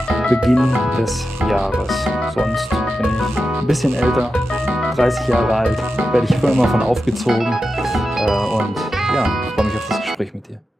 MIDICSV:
0, 0, Header, 1, 7, 480
1, 0, Start_track
1, 0, Key_signature, 4, "major"
1, 0, Tempo, 326975
1, 627, Time_signature, 4, 2, 24, 8
1, 14896, End_track
2, 0, Start_track
2, 0, Title_t, "Clean electric guitar"
2, 0, Program_c, 0, 27
2, 10700, Note_on_c, 0, 78, 91
2, 10857, Note_off_c, 0, 78, 0
2, 10869, Note_on_c, 0, 76, 70
2, 11022, Note_off_c, 0, 76, 0
2, 11037, Note_on_c, 0, 80, 72
2, 11186, Note_off_c, 0, 80, 0
2, 11193, Note_on_c, 0, 78, 86
2, 11356, Note_off_c, 0, 78, 0
2, 11356, Note_on_c, 0, 76, 75
2, 11506, Note_off_c, 0, 76, 0
2, 11520, Note_on_c, 0, 80, 84
2, 11670, Note_off_c, 0, 80, 0
2, 11670, Note_on_c, 0, 78, 84
2, 11828, Note_off_c, 0, 78, 0
2, 11828, Note_on_c, 0, 76, 77
2, 11982, Note_off_c, 0, 76, 0
2, 11993, Note_on_c, 0, 80, 92
2, 12144, Note_off_c, 0, 80, 0
2, 12153, Note_on_c, 0, 83, 94
2, 12615, Note_off_c, 0, 83, 0
2, 13099, Note_on_c, 0, 68, 98
2, 13568, Note_off_c, 0, 68, 0
2, 13580, Note_on_c, 0, 71, 85
2, 14049, Note_off_c, 0, 71, 0
2, 14068, Note_on_c, 0, 73, 87
2, 14533, Note_off_c, 0, 73, 0
2, 14543, Note_on_c, 0, 76, 81
2, 14778, Note_off_c, 0, 76, 0
2, 14786, Note_on_c, 0, 78, 90
2, 14896, Note_off_c, 0, 78, 0
2, 14896, End_track
3, 0, Start_track
3, 0, Title_t, "Tine electric piano"
3, 0, Program_c, 1, 4
3, 117, Note_on_c, 1, 75, 104
3, 354, Note_off_c, 1, 75, 0
3, 359, Note_on_c, 1, 76, 106
3, 819, Note_off_c, 1, 76, 0
3, 838, Note_on_c, 1, 73, 90
3, 1071, Note_on_c, 1, 71, 87
3, 1075, Note_off_c, 1, 73, 0
3, 2231, Note_off_c, 1, 71, 0
3, 2527, Note_on_c, 1, 71, 92
3, 2640, Note_off_c, 1, 71, 0
3, 2774, Note_on_c, 1, 75, 95
3, 3227, Note_off_c, 1, 75, 0
3, 3258, Note_on_c, 1, 76, 87
3, 3368, Note_off_c, 1, 76, 0
3, 3493, Note_on_c, 1, 75, 101
3, 3717, Note_off_c, 1, 75, 0
3, 3734, Note_on_c, 1, 75, 85
3, 3845, Note_off_c, 1, 75, 0
3, 3973, Note_on_c, 1, 73, 89
3, 4203, Note_off_c, 1, 73, 0
3, 4216, Note_on_c, 1, 75, 95
3, 4445, Note_off_c, 1, 75, 0
3, 4454, Note_on_c, 1, 73, 102
3, 4684, Note_off_c, 1, 73, 0
3, 4689, Note_on_c, 1, 71, 88
3, 4801, Note_off_c, 1, 71, 0
3, 4929, Note_on_c, 1, 68, 78
3, 6079, Note_off_c, 1, 68, 0
3, 6370, Note_on_c, 1, 71, 99
3, 6482, Note_off_c, 1, 71, 0
3, 6606, Note_on_c, 1, 75, 87
3, 7089, Note_on_c, 1, 76, 100
3, 7111, Note_off_c, 1, 75, 0
3, 7200, Note_off_c, 1, 76, 0
3, 7327, Note_on_c, 1, 75, 103
3, 7782, Note_off_c, 1, 75, 0
3, 7804, Note_on_c, 1, 73, 90
3, 8260, Note_off_c, 1, 73, 0
3, 8290, Note_on_c, 1, 75, 91
3, 9678, Note_off_c, 1, 75, 0
3, 14896, End_track
4, 0, Start_track
4, 0, Title_t, "Transistor combo organ"
4, 0, Program_c, 2, 18
4, 137, Note_on_c, 2, 59, 84
4, 141, Note_on_c, 2, 64, 76
4, 147, Note_on_c, 2, 68, 93
4, 394, Note_off_c, 2, 59, 0
4, 396, Note_off_c, 2, 64, 0
4, 399, Note_off_c, 2, 68, 0
4, 859, Note_on_c, 2, 59, 64
4, 866, Note_on_c, 2, 64, 61
4, 870, Note_on_c, 2, 68, 73
4, 947, Note_off_c, 2, 59, 0
4, 951, Note_off_c, 2, 64, 0
4, 953, Note_off_c, 2, 68, 0
4, 1098, Note_on_c, 2, 59, 77
4, 1106, Note_on_c, 2, 64, 73
4, 1110, Note_on_c, 2, 68, 85
4, 1439, Note_off_c, 2, 59, 0
4, 1443, Note_off_c, 2, 64, 0
4, 1445, Note_off_c, 2, 68, 0
4, 2060, Note_on_c, 2, 59, 96
4, 2066, Note_on_c, 2, 64, 88
4, 2070, Note_on_c, 2, 68, 103
4, 2316, Note_off_c, 2, 59, 0
4, 2319, Note_off_c, 2, 64, 0
4, 2321, Note_off_c, 2, 68, 0
4, 2775, Note_on_c, 2, 59, 62
4, 2783, Note_on_c, 2, 63, 60
4, 2786, Note_on_c, 2, 66, 76
4, 2866, Note_off_c, 2, 59, 0
4, 2869, Note_off_c, 2, 63, 0
4, 2871, Note_off_c, 2, 66, 0
4, 3017, Note_on_c, 2, 59, 79
4, 3024, Note_on_c, 2, 63, 72
4, 3030, Note_on_c, 2, 66, 83
4, 3358, Note_off_c, 2, 59, 0
4, 3362, Note_off_c, 2, 63, 0
4, 3365, Note_off_c, 2, 66, 0
4, 3985, Note_on_c, 2, 59, 80
4, 3990, Note_on_c, 2, 63, 72
4, 3996, Note_on_c, 2, 66, 88
4, 4238, Note_off_c, 2, 59, 0
4, 4241, Note_off_c, 2, 63, 0
4, 4244, Note_off_c, 2, 66, 0
4, 4700, Note_on_c, 2, 59, 66
4, 4707, Note_on_c, 2, 63, 62
4, 4713, Note_on_c, 2, 66, 72
4, 4788, Note_off_c, 2, 59, 0
4, 4791, Note_off_c, 2, 63, 0
4, 4794, Note_off_c, 2, 66, 0
4, 4942, Note_on_c, 2, 59, 79
4, 4949, Note_on_c, 2, 63, 71
4, 4951, Note_on_c, 2, 66, 88
4, 5281, Note_off_c, 2, 59, 0
4, 5284, Note_off_c, 2, 63, 0
4, 5285, Note_off_c, 2, 66, 0
4, 5896, Note_on_c, 2, 59, 89
4, 5904, Note_on_c, 2, 63, 82
4, 5907, Note_on_c, 2, 66, 105
4, 6154, Note_off_c, 2, 59, 0
4, 6157, Note_off_c, 2, 63, 0
4, 6159, Note_off_c, 2, 66, 0
4, 6619, Note_on_c, 2, 59, 72
4, 6626, Note_on_c, 2, 63, 60
4, 6632, Note_on_c, 2, 68, 76
4, 6707, Note_off_c, 2, 59, 0
4, 6710, Note_off_c, 2, 63, 0
4, 6713, Note_off_c, 2, 68, 0
4, 6861, Note_on_c, 2, 59, 77
4, 6865, Note_on_c, 2, 63, 72
4, 6872, Note_on_c, 2, 66, 90
4, 7199, Note_off_c, 2, 59, 0
4, 7201, Note_off_c, 2, 63, 0
4, 7205, Note_off_c, 2, 66, 0
4, 7818, Note_on_c, 2, 59, 84
4, 7822, Note_on_c, 2, 63, 79
4, 7828, Note_on_c, 2, 66, 86
4, 8074, Note_off_c, 2, 59, 0
4, 8076, Note_off_c, 2, 63, 0
4, 8079, Note_off_c, 2, 66, 0
4, 8538, Note_on_c, 2, 59, 65
4, 8546, Note_on_c, 2, 63, 62
4, 8552, Note_on_c, 2, 66, 75
4, 8625, Note_off_c, 2, 59, 0
4, 8630, Note_off_c, 2, 63, 0
4, 8632, Note_off_c, 2, 66, 0
4, 8778, Note_on_c, 2, 59, 85
4, 8779, Note_on_c, 2, 63, 72
4, 8788, Note_on_c, 2, 66, 84
4, 9117, Note_off_c, 2, 59, 0
4, 9118, Note_off_c, 2, 63, 0
4, 9122, Note_off_c, 2, 66, 0
4, 9738, Note_on_c, 2, 59, 92
4, 9744, Note_on_c, 2, 63, 85
4, 9751, Note_on_c, 2, 66, 106
4, 9993, Note_off_c, 2, 59, 0
4, 9996, Note_off_c, 2, 63, 0
4, 10000, Note_off_c, 2, 66, 0
4, 10701, Note_on_c, 2, 59, 75
4, 10712, Note_on_c, 2, 64, 69
4, 10714, Note_on_c, 2, 68, 83
4, 10787, Note_off_c, 2, 59, 0
4, 10792, Note_off_c, 2, 64, 0
4, 10793, Note_off_c, 2, 68, 0
4, 10939, Note_on_c, 2, 59, 64
4, 10945, Note_on_c, 2, 64, 61
4, 10952, Note_on_c, 2, 68, 69
4, 11110, Note_off_c, 2, 59, 0
4, 11113, Note_off_c, 2, 64, 0
4, 11116, Note_off_c, 2, 68, 0
4, 11421, Note_on_c, 2, 59, 68
4, 11425, Note_on_c, 2, 64, 57
4, 11434, Note_on_c, 2, 68, 72
4, 11507, Note_off_c, 2, 59, 0
4, 11509, Note_off_c, 2, 64, 0
4, 11513, Note_off_c, 2, 68, 0
4, 11660, Note_on_c, 2, 59, 78
4, 11666, Note_on_c, 2, 64, 71
4, 11669, Note_on_c, 2, 68, 81
4, 11998, Note_off_c, 2, 59, 0
4, 12001, Note_off_c, 2, 64, 0
4, 12003, Note_off_c, 2, 68, 0
4, 12619, Note_on_c, 2, 59, 72
4, 12623, Note_on_c, 2, 63, 68
4, 12631, Note_on_c, 2, 66, 84
4, 12706, Note_off_c, 2, 59, 0
4, 12708, Note_off_c, 2, 63, 0
4, 12712, Note_off_c, 2, 66, 0
4, 12859, Note_on_c, 2, 59, 79
4, 12861, Note_on_c, 2, 63, 74
4, 12866, Note_on_c, 2, 69, 88
4, 13030, Note_off_c, 2, 59, 0
4, 13031, Note_off_c, 2, 63, 0
4, 13034, Note_off_c, 2, 69, 0
4, 13331, Note_on_c, 2, 59, 68
4, 13340, Note_on_c, 2, 63, 59
4, 13343, Note_on_c, 2, 68, 73
4, 13422, Note_off_c, 2, 59, 0
4, 13427, Note_off_c, 2, 63, 0
4, 13428, Note_off_c, 2, 68, 0
4, 13581, Note_on_c, 2, 59, 74
4, 13589, Note_on_c, 2, 63, 70
4, 13593, Note_on_c, 2, 66, 89
4, 13920, Note_off_c, 2, 59, 0
4, 13924, Note_off_c, 2, 63, 0
4, 13926, Note_off_c, 2, 66, 0
4, 14541, Note_on_c, 2, 59, 78
4, 14547, Note_on_c, 2, 64, 73
4, 14551, Note_on_c, 2, 68, 83
4, 14628, Note_off_c, 2, 59, 0
4, 14631, Note_off_c, 2, 64, 0
4, 14633, Note_off_c, 2, 68, 0
4, 14779, Note_on_c, 2, 59, 70
4, 14786, Note_on_c, 2, 64, 62
4, 14792, Note_on_c, 2, 68, 74
4, 14896, Note_off_c, 2, 59, 0
4, 14896, Note_off_c, 2, 64, 0
4, 14896, Note_off_c, 2, 68, 0
4, 14896, End_track
5, 0, Start_track
5, 0, Title_t, "Upright bass"
5, 0, Program_c, 3, 32
5, 144, Note_on_c, 3, 28, 88
5, 529, Note_off_c, 3, 28, 0
5, 628, Note_on_c, 3, 28, 92
5, 1110, Note_off_c, 3, 28, 0
5, 1110, Note_on_c, 3, 32, 89
5, 1493, Note_off_c, 3, 32, 0
5, 1584, Note_on_c, 3, 28, 95
5, 1970, Note_off_c, 3, 28, 0
5, 2069, Note_on_c, 3, 28, 84
5, 2453, Note_off_c, 3, 28, 0
5, 2550, Note_on_c, 3, 35, 89
5, 3028, Note_off_c, 3, 35, 0
5, 3028, Note_on_c, 3, 39, 90
5, 3412, Note_off_c, 3, 39, 0
5, 3509, Note_on_c, 3, 35, 97
5, 3892, Note_off_c, 3, 35, 0
5, 3988, Note_on_c, 3, 35, 86
5, 4372, Note_off_c, 3, 35, 0
5, 4466, Note_on_c, 3, 35, 103
5, 4948, Note_off_c, 3, 35, 0
5, 4948, Note_on_c, 3, 39, 84
5, 5332, Note_off_c, 3, 39, 0
5, 5425, Note_on_c, 3, 35, 102
5, 5810, Note_off_c, 3, 35, 0
5, 5905, Note_on_c, 3, 35, 96
5, 6290, Note_off_c, 3, 35, 0
5, 6385, Note_on_c, 3, 35, 100
5, 6865, Note_off_c, 3, 35, 0
5, 6865, Note_on_c, 3, 39, 87
5, 7249, Note_off_c, 3, 39, 0
5, 7342, Note_on_c, 3, 35, 104
5, 7727, Note_off_c, 3, 35, 0
5, 7826, Note_on_c, 3, 35, 96
5, 8210, Note_off_c, 3, 35, 0
5, 8307, Note_on_c, 3, 35, 100
5, 8787, Note_off_c, 3, 35, 0
5, 8787, Note_on_c, 3, 39, 91
5, 9170, Note_off_c, 3, 39, 0
5, 9267, Note_on_c, 3, 35, 96
5, 9650, Note_off_c, 3, 35, 0
5, 9746, Note_on_c, 3, 35, 86
5, 10130, Note_off_c, 3, 35, 0
5, 10223, Note_on_c, 3, 40, 85
5, 10415, Note_off_c, 3, 40, 0
5, 11186, Note_on_c, 3, 35, 94
5, 11569, Note_off_c, 3, 35, 0
5, 11669, Note_on_c, 3, 35, 99
5, 12051, Note_off_c, 3, 35, 0
5, 12144, Note_on_c, 3, 35, 88
5, 12337, Note_off_c, 3, 35, 0
5, 13111, Note_on_c, 3, 42, 102
5, 13493, Note_off_c, 3, 42, 0
5, 13582, Note_on_c, 3, 42, 93
5, 13968, Note_off_c, 3, 42, 0
5, 14065, Note_on_c, 3, 40, 90
5, 14258, Note_off_c, 3, 40, 0
5, 14896, End_track
6, 0, Start_track
6, 0, Title_t, "Two-headed folk drums"
6, 144, Note_on_c, 9, 37, 88
6, 145, Note_on_c, 9, 36, 90
6, 291, Note_off_c, 9, 37, 0
6, 292, Note_off_c, 9, 36, 0
6, 626, Note_on_c, 9, 36, 83
6, 773, Note_off_c, 9, 36, 0
6, 1105, Note_on_c, 9, 37, 86
6, 1251, Note_off_c, 9, 37, 0
6, 2067, Note_on_c, 9, 36, 86
6, 2068, Note_on_c, 9, 37, 88
6, 2213, Note_off_c, 9, 36, 0
6, 2215, Note_off_c, 9, 37, 0
6, 2548, Note_on_c, 9, 36, 90
6, 2695, Note_off_c, 9, 36, 0
6, 3028, Note_on_c, 9, 37, 92
6, 3175, Note_off_c, 9, 37, 0
6, 3987, Note_on_c, 9, 36, 89
6, 3987, Note_on_c, 9, 37, 85
6, 4134, Note_off_c, 9, 36, 0
6, 4134, Note_off_c, 9, 37, 0
6, 4467, Note_on_c, 9, 36, 79
6, 4614, Note_off_c, 9, 36, 0
6, 4947, Note_on_c, 9, 37, 94
6, 5094, Note_off_c, 9, 37, 0
6, 5907, Note_on_c, 9, 37, 83
6, 5908, Note_on_c, 9, 36, 87
6, 6053, Note_off_c, 9, 37, 0
6, 6054, Note_off_c, 9, 36, 0
6, 6387, Note_on_c, 9, 36, 86
6, 6534, Note_off_c, 9, 36, 0
6, 6866, Note_on_c, 9, 37, 94
6, 7013, Note_off_c, 9, 37, 0
6, 7592, Note_on_c, 9, 37, 73
6, 7739, Note_off_c, 9, 37, 0
6, 7827, Note_on_c, 9, 36, 87
6, 7829, Note_on_c, 9, 37, 83
6, 7973, Note_off_c, 9, 36, 0
6, 7975, Note_off_c, 9, 37, 0
6, 8307, Note_on_c, 9, 36, 86
6, 8454, Note_off_c, 9, 36, 0
6, 8788, Note_on_c, 9, 37, 87
6, 8935, Note_off_c, 9, 37, 0
6, 9745, Note_on_c, 9, 36, 84
6, 9747, Note_on_c, 9, 37, 82
6, 9892, Note_off_c, 9, 36, 0
6, 9894, Note_off_c, 9, 37, 0
6, 10226, Note_on_c, 9, 36, 80
6, 10372, Note_off_c, 9, 36, 0
6, 10706, Note_on_c, 9, 37, 92
6, 10853, Note_off_c, 9, 37, 0
6, 11425, Note_on_c, 9, 37, 77
6, 11572, Note_off_c, 9, 37, 0
6, 11665, Note_on_c, 9, 36, 85
6, 11665, Note_on_c, 9, 37, 75
6, 11811, Note_off_c, 9, 37, 0
6, 11812, Note_off_c, 9, 36, 0
6, 12144, Note_on_c, 9, 36, 85
6, 12291, Note_off_c, 9, 36, 0
6, 12623, Note_on_c, 9, 37, 90
6, 12770, Note_off_c, 9, 37, 0
6, 13344, Note_on_c, 9, 37, 71
6, 13491, Note_off_c, 9, 37, 0
6, 13583, Note_on_c, 9, 36, 81
6, 13583, Note_on_c, 9, 37, 87
6, 13730, Note_off_c, 9, 36, 0
6, 13730, Note_off_c, 9, 37, 0
6, 14065, Note_on_c, 9, 36, 82
6, 14212, Note_off_c, 9, 36, 0
6, 14545, Note_on_c, 9, 37, 93
6, 14691, Note_off_c, 9, 37, 0
6, 14896, End_track
7, 0, Start_track
7, 0, Title_t, "Drums"
7, 149, Note_on_c, 9, 66, 71
7, 150, Note_on_c, 9, 73, 76
7, 153, Note_on_c, 9, 63, 86
7, 295, Note_off_c, 9, 66, 0
7, 297, Note_off_c, 9, 73, 0
7, 300, Note_off_c, 9, 63, 0
7, 389, Note_on_c, 9, 73, 72
7, 536, Note_off_c, 9, 73, 0
7, 627, Note_on_c, 9, 56, 108
7, 631, Note_on_c, 9, 74, 78
7, 635, Note_on_c, 9, 63, 37
7, 773, Note_off_c, 9, 56, 0
7, 778, Note_off_c, 9, 74, 0
7, 782, Note_off_c, 9, 63, 0
7, 1109, Note_on_c, 9, 63, 87
7, 1110, Note_on_c, 9, 73, 78
7, 1256, Note_off_c, 9, 63, 0
7, 1257, Note_off_c, 9, 73, 0
7, 1347, Note_on_c, 9, 73, 67
7, 1354, Note_on_c, 9, 64, 67
7, 1494, Note_off_c, 9, 73, 0
7, 1501, Note_off_c, 9, 64, 0
7, 1583, Note_on_c, 9, 56, 86
7, 1588, Note_on_c, 9, 74, 75
7, 1595, Note_on_c, 9, 63, 34
7, 1730, Note_off_c, 9, 56, 0
7, 1734, Note_off_c, 9, 74, 0
7, 1742, Note_off_c, 9, 63, 0
7, 2070, Note_on_c, 9, 63, 95
7, 2070, Note_on_c, 9, 64, 95
7, 2217, Note_off_c, 9, 63, 0
7, 2217, Note_off_c, 9, 64, 0
7, 2313, Note_on_c, 9, 73, 76
7, 2460, Note_off_c, 9, 73, 0
7, 2549, Note_on_c, 9, 63, 36
7, 2550, Note_on_c, 9, 56, 111
7, 2551, Note_on_c, 9, 74, 75
7, 2696, Note_off_c, 9, 63, 0
7, 2697, Note_off_c, 9, 56, 0
7, 2697, Note_off_c, 9, 74, 0
7, 2787, Note_on_c, 9, 63, 84
7, 2934, Note_off_c, 9, 63, 0
7, 3030, Note_on_c, 9, 63, 94
7, 3031, Note_on_c, 9, 73, 74
7, 3176, Note_off_c, 9, 63, 0
7, 3178, Note_off_c, 9, 73, 0
7, 3274, Note_on_c, 9, 73, 67
7, 3421, Note_off_c, 9, 73, 0
7, 3510, Note_on_c, 9, 74, 73
7, 3511, Note_on_c, 9, 56, 91
7, 3514, Note_on_c, 9, 63, 37
7, 3657, Note_off_c, 9, 74, 0
7, 3658, Note_off_c, 9, 56, 0
7, 3661, Note_off_c, 9, 63, 0
7, 3987, Note_on_c, 9, 66, 70
7, 3989, Note_on_c, 9, 73, 72
7, 3993, Note_on_c, 9, 63, 91
7, 4133, Note_off_c, 9, 66, 0
7, 4135, Note_off_c, 9, 73, 0
7, 4140, Note_off_c, 9, 63, 0
7, 4236, Note_on_c, 9, 73, 73
7, 4383, Note_off_c, 9, 73, 0
7, 4466, Note_on_c, 9, 56, 103
7, 4471, Note_on_c, 9, 63, 33
7, 4478, Note_on_c, 9, 74, 80
7, 4612, Note_off_c, 9, 56, 0
7, 4617, Note_off_c, 9, 63, 0
7, 4625, Note_off_c, 9, 74, 0
7, 4712, Note_on_c, 9, 63, 80
7, 4859, Note_off_c, 9, 63, 0
7, 4954, Note_on_c, 9, 73, 83
7, 4955, Note_on_c, 9, 63, 94
7, 5101, Note_off_c, 9, 73, 0
7, 5102, Note_off_c, 9, 63, 0
7, 5196, Note_on_c, 9, 73, 68
7, 5342, Note_off_c, 9, 73, 0
7, 5426, Note_on_c, 9, 74, 74
7, 5430, Note_on_c, 9, 56, 89
7, 5436, Note_on_c, 9, 63, 37
7, 5572, Note_off_c, 9, 74, 0
7, 5577, Note_off_c, 9, 56, 0
7, 5583, Note_off_c, 9, 63, 0
7, 5909, Note_on_c, 9, 73, 70
7, 5912, Note_on_c, 9, 63, 90
7, 5912, Note_on_c, 9, 64, 92
7, 6056, Note_off_c, 9, 73, 0
7, 6059, Note_off_c, 9, 63, 0
7, 6059, Note_off_c, 9, 64, 0
7, 6147, Note_on_c, 9, 73, 70
7, 6293, Note_off_c, 9, 73, 0
7, 6385, Note_on_c, 9, 56, 111
7, 6388, Note_on_c, 9, 74, 78
7, 6390, Note_on_c, 9, 63, 33
7, 6532, Note_off_c, 9, 56, 0
7, 6535, Note_off_c, 9, 74, 0
7, 6537, Note_off_c, 9, 63, 0
7, 6863, Note_on_c, 9, 73, 73
7, 6867, Note_on_c, 9, 63, 88
7, 7010, Note_off_c, 9, 73, 0
7, 7014, Note_off_c, 9, 63, 0
7, 7105, Note_on_c, 9, 73, 68
7, 7252, Note_off_c, 9, 73, 0
7, 7345, Note_on_c, 9, 63, 35
7, 7348, Note_on_c, 9, 74, 67
7, 7353, Note_on_c, 9, 56, 86
7, 7491, Note_off_c, 9, 63, 0
7, 7495, Note_off_c, 9, 74, 0
7, 7500, Note_off_c, 9, 56, 0
7, 7826, Note_on_c, 9, 63, 91
7, 7827, Note_on_c, 9, 73, 73
7, 7973, Note_off_c, 9, 63, 0
7, 7973, Note_off_c, 9, 73, 0
7, 8064, Note_on_c, 9, 73, 69
7, 8211, Note_off_c, 9, 73, 0
7, 8307, Note_on_c, 9, 56, 101
7, 8307, Note_on_c, 9, 74, 79
7, 8312, Note_on_c, 9, 63, 35
7, 8454, Note_off_c, 9, 56, 0
7, 8454, Note_off_c, 9, 74, 0
7, 8459, Note_off_c, 9, 63, 0
7, 8784, Note_on_c, 9, 73, 75
7, 8788, Note_on_c, 9, 63, 85
7, 8931, Note_off_c, 9, 73, 0
7, 8935, Note_off_c, 9, 63, 0
7, 9020, Note_on_c, 9, 73, 66
7, 9167, Note_off_c, 9, 73, 0
7, 9264, Note_on_c, 9, 74, 78
7, 9270, Note_on_c, 9, 63, 35
7, 9271, Note_on_c, 9, 56, 82
7, 9271, Note_on_c, 9, 65, 82
7, 9411, Note_off_c, 9, 74, 0
7, 9417, Note_off_c, 9, 63, 0
7, 9418, Note_off_c, 9, 56, 0
7, 9418, Note_off_c, 9, 65, 0
7, 9505, Note_on_c, 9, 65, 94
7, 9509, Note_on_c, 9, 63, 74
7, 9652, Note_off_c, 9, 65, 0
7, 9656, Note_off_c, 9, 63, 0
7, 9743, Note_on_c, 9, 63, 94
7, 9743, Note_on_c, 9, 64, 95
7, 9744, Note_on_c, 9, 66, 105
7, 9746, Note_on_c, 9, 73, 72
7, 9890, Note_off_c, 9, 63, 0
7, 9890, Note_off_c, 9, 64, 0
7, 9891, Note_off_c, 9, 66, 0
7, 9893, Note_off_c, 9, 73, 0
7, 9989, Note_on_c, 9, 66, 83
7, 9990, Note_on_c, 9, 73, 72
7, 10136, Note_off_c, 9, 66, 0
7, 10137, Note_off_c, 9, 73, 0
7, 10222, Note_on_c, 9, 56, 104
7, 10222, Note_on_c, 9, 63, 33
7, 10229, Note_on_c, 9, 74, 72
7, 10368, Note_off_c, 9, 56, 0
7, 10369, Note_off_c, 9, 63, 0
7, 10376, Note_off_c, 9, 74, 0
7, 10459, Note_on_c, 9, 63, 81
7, 10606, Note_off_c, 9, 63, 0
7, 10705, Note_on_c, 9, 63, 87
7, 10707, Note_on_c, 9, 73, 72
7, 10851, Note_off_c, 9, 63, 0
7, 10854, Note_off_c, 9, 73, 0
7, 10955, Note_on_c, 9, 73, 62
7, 11102, Note_off_c, 9, 73, 0
7, 11186, Note_on_c, 9, 56, 86
7, 11190, Note_on_c, 9, 63, 33
7, 11194, Note_on_c, 9, 74, 72
7, 11333, Note_off_c, 9, 56, 0
7, 11336, Note_off_c, 9, 63, 0
7, 11341, Note_off_c, 9, 74, 0
7, 11668, Note_on_c, 9, 63, 90
7, 11675, Note_on_c, 9, 73, 64
7, 11815, Note_off_c, 9, 63, 0
7, 11822, Note_off_c, 9, 73, 0
7, 11915, Note_on_c, 9, 73, 66
7, 12061, Note_off_c, 9, 73, 0
7, 12147, Note_on_c, 9, 63, 35
7, 12148, Note_on_c, 9, 56, 105
7, 12152, Note_on_c, 9, 74, 75
7, 12294, Note_off_c, 9, 63, 0
7, 12295, Note_off_c, 9, 56, 0
7, 12299, Note_off_c, 9, 74, 0
7, 12622, Note_on_c, 9, 63, 89
7, 12633, Note_on_c, 9, 73, 72
7, 12769, Note_off_c, 9, 63, 0
7, 12780, Note_off_c, 9, 73, 0
7, 12862, Note_on_c, 9, 64, 66
7, 12873, Note_on_c, 9, 73, 63
7, 13008, Note_off_c, 9, 64, 0
7, 13020, Note_off_c, 9, 73, 0
7, 13106, Note_on_c, 9, 63, 33
7, 13107, Note_on_c, 9, 56, 79
7, 13116, Note_on_c, 9, 74, 71
7, 13253, Note_off_c, 9, 63, 0
7, 13254, Note_off_c, 9, 56, 0
7, 13263, Note_off_c, 9, 74, 0
7, 13588, Note_on_c, 9, 66, 65
7, 13590, Note_on_c, 9, 63, 91
7, 13590, Note_on_c, 9, 64, 87
7, 13590, Note_on_c, 9, 73, 62
7, 13735, Note_off_c, 9, 66, 0
7, 13737, Note_off_c, 9, 63, 0
7, 13737, Note_off_c, 9, 64, 0
7, 13737, Note_off_c, 9, 73, 0
7, 13831, Note_on_c, 9, 73, 68
7, 13978, Note_off_c, 9, 73, 0
7, 14068, Note_on_c, 9, 74, 76
7, 14069, Note_on_c, 9, 56, 104
7, 14078, Note_on_c, 9, 63, 32
7, 14214, Note_off_c, 9, 74, 0
7, 14216, Note_off_c, 9, 56, 0
7, 14224, Note_off_c, 9, 63, 0
7, 14549, Note_on_c, 9, 63, 86
7, 14554, Note_on_c, 9, 73, 75
7, 14696, Note_off_c, 9, 63, 0
7, 14701, Note_off_c, 9, 73, 0
7, 14791, Note_on_c, 9, 73, 65
7, 14896, Note_off_c, 9, 73, 0
7, 14896, End_track
0, 0, End_of_file